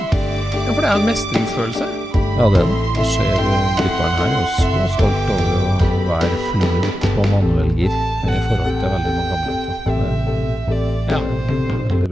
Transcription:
Already playing: violin E5, violin section C6
0.10 fingered electric bass G1, felt piano A3 D4 G4, violin D5, violin section D6, kick, ride
0.52 felt piano A3 D4 G4, ride
0.92 felt piano A3 D4 G4, ride
1.34 felt piano A3 D4 G4, snare, ride
1.73 felt piano A3 D4 G4, ride
2.14 fingered electric bass G1, felt piano A3 D4 G4, violin section B5, kick, ride
2.54 fingered electric bass A1, felt piano C4 E4 A4, violin section C6, kick, ride
2.95 felt piano C4 E4 A4, violin E5, ride
3.36 felt piano C4 E4 A4, violin G5, ride
3.77 felt piano C4 E4 A4, violin F#5, snare, ride
4.17 felt piano C4 E4 A4, ride
4.58 fingered electric bass F#1, felt piano C4 E4 A4, kick, ride
4.62 violin E5
4.97 fingered electric bass G1, felt piano B3 G4 A4, violin section D6, kick, ride
5.03 violin G5
5.37 felt piano B3 G4 A4, ride
5.79 felt piano B3 G4 A4, violin section B5, kick, snare, ride
6.20 felt piano B3 G4 A4, snare, ride
6.60 felt piano B3 G4 A4, snare, ride
6.83 snare
7.01 fingered electric bass G1, felt piano B3 G4 A4, violin section A5, snare, ride
7.24 snare
7.41 fingered electric bass A1, felt piano C4 G4 A4
7.82 felt piano C4 G4 A4
7.87 violin A5
8.23 fingered electric bass A1, felt piano C4 G4 A4
8.29 violin F#5
8.65 felt piano C4 G4 A4
8.70 violin G5
9.04 felt piano C4 G4 A4
9.45 felt piano C4 G4 A4
9.86 fingered electric bass A1, felt piano C4 G4 A4, violin E5
10.26 felt piano C4 G4 A4
10.67 fingered electric bass A1, felt piano C4 G4 A4
10.72 violin D5
11.08 felt piano C4 G4 A4, violin C5, snare
11.49 felt piano C4 G4 A4, high tom
11.70 mid tom
11.90 felt piano C4 G4 A4, mid tom

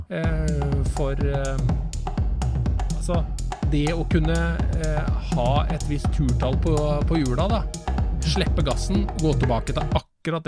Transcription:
0.24 analog synth bass F1, ambient pad F4, kick, percussion blips
0.38 analog synth bass C2
0.42 ambient pad A#4
0.48 synth arpeggio sound F3, closed hi-hat
0.62 percussion blips
0.72 analog synth bass F2, ambient pad G#5, kick
0.79 ambient pad D#5
0.86 analog synth bass F1, synth arpeggio sound F3, kick, closed hi-hat
0.97 closed hi-hat, percussion blips
1.21 kick
1.34 synth arpeggio sound D#3, percussion blips
1.45 closed hi-hat
1.58 analog synth bass G#1, closed hi-hat, mid tom
1.69 synth arpeggio sound F3, kick, percussion blips
1.93 analog synth bass D#1, closed hi-hat
2.07 synth arpeggio sound F3, percussion blips
2.18 analog synth bass F1, kick
2.31 analog synth bass C2
2.42 closed hi-hat, mid tom, percussion blips
2.55 synth arpeggio sound D#3, mid tom
2.66 analog synth bass F2, kick
2.79 analog synth bass F1, closed hi-hat, percussion blips
2.90 synth arpeggio sound F3, closed hi-hat
3.14 kick, percussion blips
3.28 synth arpeggio sound F3
3.38 analog synth bass F1, closed hi-hat
3.52 closed hi-hat, percussion blips
3.63 kick
3.76 analog synth bass F1, synth arpeggio sound D#3
3.87 closed hi-hat, percussion blips
4.11 analog synth bass F1, synth arpeggio sound F3, kick
4.25 analog synth bass C2, percussion blips
4.35 closed hi-hat
4.49 synth arpeggio sound F3
4.59 analog synth bass F2, kick, percussion blips
4.73 analog synth bass F1, kick, closed hi-hat
4.84 closed hi-hat
4.97 synth arpeggio sound D#3, percussion blips
5.08 kick
5.32 synth arpeggio sound F3, closed hi-hat, percussion blips
5.46 analog synth bass G#1, closed hi-hat, mid tom
5.56 kick
5.70 synth arpeggio sound F3, percussion blips
5.80 analog synth bass D#1, closed hi-hat
6.05 analog synth bass F1, kick, percussion blips
6.18 analog synth bass C2, synth arpeggio sound D#3
6.29 closed hi-hat, mid tom
6.42 mid tom, percussion blips
6.53 analog synth bass F2, synth arpeggio sound F3, kick
6.67 analog synth bass F1, closed hi-hat, mid tom
6.77 closed hi-hat, percussion blips
6.91 synth arpeggio sound F3
7.01 kick
7.15 percussion blips
7.26 analog synth bass F1, closed hi-hat
7.39 synth arpeggio sound F4, kick, closed hi-hat
7.50 kick, percussion blips
7.74 synth arpeggio sound F3, closed hi-hat
7.88 analog synth bass C2, percussion blips
7.98 analog synth bass F1, kick, percussion blips
8.12 analog synth bass C2, synth arpeggio sound F3
8.22 closed hi-hat
8.36 percussion blips
8.46 analog synth bass F2, ambient pad A#5, kick
8.60 analog synth bass F1, synth arpeggio sound D#3, kick, closed hi-hat
8.71 closed hi-hat, percussion blips
8.95 synth arpeggio sound F3, kick
9.09 percussion blips
9.19 closed hi-hat
9.33 analog synth bass G#1, synth arpeggio sound F3, closed hi-hat, mid tom
9.43 kick, cross-stick, percussion blips
9.67 analog synth bass D#1, closed hi-hat
9.81 synth arpeggio sound D#3, percussion blips
9.92 analog synth bass F1, kick

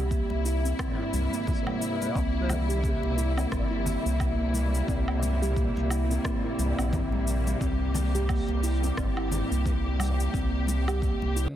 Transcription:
Already playing: sub bass C2, string section C3 G3 A#3 E4
0.11 steel tongue drum A#3, kick, cabasa
0.30 sub bass C2, muted conga
0.45 steel tongue drum E4, cabasa
0.65 steel tongue drum C4, cabasa
0.79 kick, cross-stick, cabasa, low woodblock
0.99 steel tongue drum E4
1.13 sub bass C2, high conga, cabasa
1.33 steel tongue drum A#3, cabasa
1.47 kick, low conga, cabasa
1.67 high conga, low woodblock
1.82 cabasa
2.02 muted conga, cabasa
2.15 sub bass C2, steel tongue drum C4, kick, cabasa
2.49 muted conga, high conga, low conga, cabasa, low woodblock
2.69 steel tongue drum G4, high conga, cabasa
2.83 steel tongue drum A#3, kick, cabasa
3.03 sub bass C2, muted conga, high conga
3.17 steel tongue drum E4, cabasa
3.37 steel tongue drum C4, cabasa, low woodblock
3.51 sub bass G1, steel tongue drum C4, kick, cross-stick, cabasa
3.71 steel tongue drum E4
3.86 low conga, cabasa
4.05 sub bass C2, steel tongue drum A#3, cabasa
4.20 steel tongue drum A#3, kick, cabasa, low woodblock
4.54 high conga, cabasa
4.75 cabasa
4.88 sub bass C2, steel tongue drum C4, kick, cabasa
5.08 low woodblock
5.23 muted conga, high conga, cabasa
5.42 steel tongue drum G4, high conga, cabasa
5.56 steel tongue drum A#3, kick, cabasa
5.76 sub bass C2, muted conga
5.90 steel tongue drum E4, cabasa, low woodblock
6.10 steel tongue drum C4, cabasa
6.24 steel tongue drum C4, kick, cross-stick, cabasa
6.44 steel tongue drum E4
6.59 sub bass C2, high conga, cabasa
6.78 sub bass A#1, steel tongue drum C4, cabasa, low woodblock
6.93 steel tongue drum C4, kick, low conga, cabasa
7.12 high conga
7.28 cabasa
7.47 muted conga, cabasa
7.61 sub bass C2, steel tongue drum C4, string section G4, kick, cabasa
7.94 muted conga, high conga, low conga, cabasa
8.15 steel tongue drum G4, high conga, cabasa
8.29 steel tongue drum A#3, kick, cabasa, low woodblock
8.48 sub bass C2, muted conga, high conga
8.63 steel tongue drum E4, cabasa
8.83 steel tongue drum C4, cabasa
8.97 sub bass G1, steel tongue drum C4, kick, cross-stick, cabasa
9.17 steel tongue drum E4, low woodblock
9.31 low conga, cabasa
9.51 sub bass C2, steel tongue drum A#3, cabasa
9.66 steel tongue drum A#3, kick, cabasa
10.00 high conga, cabasa, low woodblock
10.20 cabasa
10.34 sub bass C2, steel tongue drum C4, kick, cabasa
10.67 muted conga, high conga, cabasa
10.87 steel tongue drum G4, high conga, cabasa, low woodblock
11.02 steel tongue drum A#3, kick, cabasa
11.21 sub bass C2, muted conga
11.36 steel tongue drum E4, cabasa

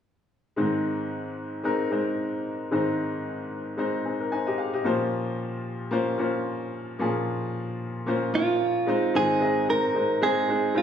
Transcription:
0.56 upright piano G#2 D#3 G#3 C4 D#4 C5
1.63 upright piano G#3 C4 D#4 A#4
1.91 upright piano G#3 C4 D#4 C5
2.71 upright piano G#2 D#3 G#3 C4 D#4 C5
3.77 upright piano G#3 C4 D#4 C5
4.05 upright piano C4 G#4
4.20 upright piano A#4
4.32 upright piano D#4 C5 G#5
4.47 upright piano G4 D#5
4.58 upright piano G#4 F5
4.73 upright piano G4 D#5
4.84 upright piano A#2 F3 A#3 C#4 F4 C5
5.91 upright piano A#3 C#4 F4 C5
6.18 upright piano A#3 C#4 F4 C5
6.99 upright piano A#2 F3 A#3 C#4 F4 G#4
8.06 upright piano A#3 C#4 F4 C5
8.33 upright piano A#3 C#4 F4 C#5, clean electric guitar F4
8.87 upright piano G#3 C4 D#4 C5
9.14 upright piano G#2 D#3 G#3 C4 D#4 C5, clean electric guitar G#4
9.40 upright piano G#3 C4 D#4 D#5
9.68 upright piano G#3 C4 D#4 C5, clean electric guitar A#4
9.95 upright piano G#3 C4 D#4 C5
10.21 upright piano G#3 C4 D#4 C5, clean electric guitar G#4
10.48 upright piano G#3 C4 D#4 C5
10.74 upright piano G#3 C4 D#4 C5, clean electric guitar F4

